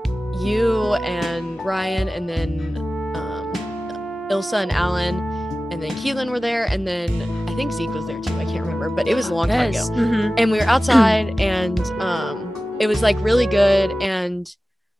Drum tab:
CC |------|------|------|x-----|
HH |xxxxxx|xxxxxx|xxxxxx|-xxxxx|
SD |---o--|---o--|---o--|---o--|
BD |o----o|o-----|o----o|o-----|

CC |------|------|
HH |xxxxxx|xxxxxx|
SD |---o--|---o--|
BD |o----o|o-----|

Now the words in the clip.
you and ryan and then um Ilsa and Alan and then Keelin were there and then I think Zeke was there too. I can't remember, but it was a long time ago. Yes. mhm. And we were outside and um it was like really good and